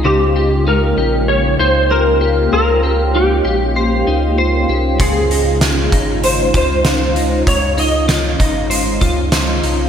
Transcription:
<<
  \new Staff \with { instrumentName = "Electric slide guitar" } { \time 4/4 \key des \lydian \tempo 4 = 97 g'4 bes'4 des''8 c''8 bes'4 | bes'4 g'2 r4 | aes'2 c''8 c''4. | des''8 ees''2. r8 | }
  \new Staff \with { instrumentName = "Clean electric guitar" } { \time 4/4 \key des \lydian <des c''>8 g'8 ees'8 g'4 ees'8 c''8 g'8 | c''8 g'8 ees'8 g'8 c''8 ees'8 c''8 g'8 | <des c''>8 ees'8 f'8 ees'8 c''8 f'8 c''8 ees'8~ | ees'8 ees'8 f'8 ees'8 c''8 f'8 c''8 ees'8 | }
  \new Staff \with { instrumentName = "Ambient pad" } { \time 4/4 \key des \lydian << { <aes bes des' f' g'>1~ | <aes bes des' f' g'>1~ | <aes bes des' f' g'>1~ | <aes bes des' f' g'>1 | } \\ { r1 | r1 | ees'1~ | ees'1 | } >> }
  \new Staff \with { instrumentName = "Sub bass" } { \clef bass \time 4/4 \key des \lydian des,4. bes,,4 des,4. | des,4. bes,,4 des,4 c,8 | des,4. aes,,4 des,4. | des,4. aes,,4 des,4 c,8 | }
  \new DrumStaff \with { instrumentName = "Drums" } \drummode { \time 4/4 r4 r4 r4 r4 | r4 r4 r4 r4 | <hh bd>8 hh8 <hh sn>8 <hh bd>8 hh8 <hh bd>8 <hh sn>8 hh8 | <hh bd>8 hh8 <hh sn>8 <hh bd>8 hh8 <hh bd>8 <hh sn>8 hh8 | }
>>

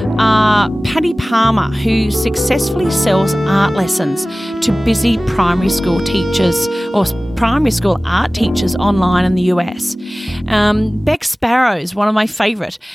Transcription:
<<
  \new Staff \with { instrumentName = "Tenor saxophone" } { \time 6/8 \key d \major \tempo 4. = 43 r2. | a'4 fis'8 e'4 fis'8 | ais'2 r4 | r2. | }
  \new Staff \with { instrumentName = "Tine electric piano" } { \time 6/8 \key d \major << { r2 <e' g'>16 <fis' a'>16 <g' b'>16 <e' g'>16~ | <e' g'>16 r2 r8. | r2. | r2. | } \\ { <g b cis' e' fis'>2. | <fis a cis' e'>2. | <g ais cis' e'>2. | <gis b d' f'>2. | } >> }
  \new Staff \with { instrumentName = "Analog synth bass" } { \clef bass \time 6/8 \key d \major a,,4 cis,8 cis,4 cis,8 | d,4 cis,8 r8 cis,8 f,,8 | fis,,4 ais,,8 ais,,4 ees,,8 | e,,4 e,,8 r8 e,,8 gis,,8 | }
>>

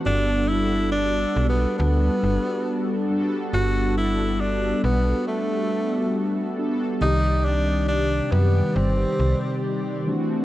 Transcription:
<<
  \new Staff \with { instrumentName = "Analog polysynth" } { \time 4/4 \key g \major \tempo 4 = 69 <g b d' fis' a'>2.~ <g b d' fis' a'>8 <g b d' fis' a'>8 | <g b d' fis' a'>2.~ <g b d' fis' a'>8 <g b d' fis' a'>8 | <c ees g g' d''>2.~ <c ees g g' d''>8 <e a c' d' fis'>8 | }
  \new Staff \with { instrumentName = "Tenor saxophone" } { \time 4/4 \key g \major d'8 e'8 \tuplet 3/2 { d'4 b8 } b4. r8 | fis'8 e'8 d'8 b8 a4. r8 | ees'8 d'8 d'8 b8 c'4 r4 | }
  \new Staff \with { instrumentName = "FM bass" } { \clef bass \time 4/4 \key g \major g,,4. b,,8 d,8 g,,8 r4 | g,,4. b,,8 r2 | c,4. fis,8 g,,8 c,8 r4 | }
>>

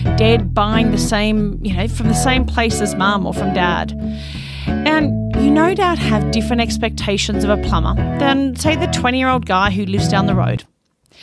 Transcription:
<<
  \new Staff \with { instrumentName = "Steel-string acoustic guitar" } { \clef bass \time 4/4 \key e \major \tempo 4 = 91 <e, b, e gis b e'>8 <e, b,>8 <e, b, e gis b e'>8 <e, b, e>8 <e, b, e>8 r8 <e, b, e gis b e'>8 <d a>8 | <d a cis' fis'>8 <d a>8 <d a cis' fis'>8 <d a>8 <d a>8 r8 <d a cis' fis'>8 <d a>8 | <d a cis' fis'>8 <d a>8 <d a cis' fis'>8 <d a>8 <d a>8 r8 <a cis' fis'>8 <d a>8 | <e, b, e gis b e'>8 <e, b, e>8 <e, b, e gis b e'>8 <e, b, e>8 <e, b, e>8 r8 <e, b, e gis b e'>8 <e, b, e>8 | }
  \new Staff \with { instrumentName = "Upright bass" } { \clef bass \time 4/4 \key e \major e,,2~ e,,8 e,,4 d,8~ | d,2~ d,8 cis,8 e,8 a,,8 | d,2~ d,8 cis,4 b,,8 | e,2~ e,8 gis,8 fis,8 b,,8 | }
>>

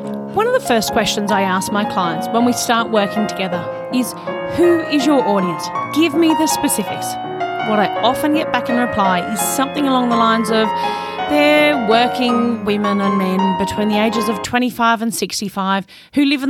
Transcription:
\new Staff \with { instrumentName = "Grand piano" } { \time 3/4 \key des \major \tempo 4 = 163 << { des''4. f''8 aes''4 | \key bes \minor bes''4. aes''8 ges''4 | f''4. ees''8 f''4 | c''2 des''4 |
ees''4 f''8 a''8 c'''4 | des'''4. bes''8 aes''4 | ges''4. f''8 ges''4 | des''2 ees''4 |
f''4 aes''8 r4. | \key aes \mixolydian c'''4. bes''8 aes''4 | ges''4. f''8 ges''4 | ees'''4. des'''8 c'''4 |
bes''4. aes''8 c'''4 | } \\ { des,4 <aes des'>4 <f aes des'>4 | bes,,4 <f bes des'>4 <f bes des'>4 | a,,4 <f c' f'>4 <f c' f'>4 | a,,4 <f ees' f'>4 <f ees' f'>4 |
a,,4 <f ees' f'>4 <f ees' f'>4 | bes,,4 <f des' f'>4 <f des' f'>4 | bes,,4 <ees ees' ges'>4 <ees ees' ges'>4 | bes,,4 <f des' f'>4 <f des' f'>4 |
f,4 <f des' f'>4 <f des' f'>4 | f,4 <f des' aes'>4 <f des' aes'>4 | ges,4 <ees des' bes'>4 <ees des' bes'>4 | aes,4 <ees c' aes'>4 <ees c' aes'>4 |
ges,4 <ees c' aes'>4 <ees c' aes'>4 | } >> }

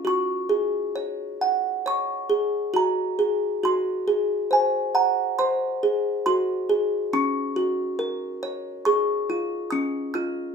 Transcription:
\new Staff \with { instrumentName = "Music box" } { \time 4/4 \key fis \major \tempo 4 = 68 << { cis'''2 cis'''4 ais''4 | bis''4 gis''8 ais''8 bis''4 bis''4 | cis'''2 cis'''4 dis'''8 eis'''8 | } \\ { fis'8 gis'8 cis''8 fis''8 cis''8 gis'8 fis'8 gis'8 | fis'8 gis'8 bis'8 fis''8 bis'8 gis'8 fis'8 gis'8 | cis'8 fis'8 ais'8 cis''8 gis'8 eis'8 cis'8 eis'8 | } >> }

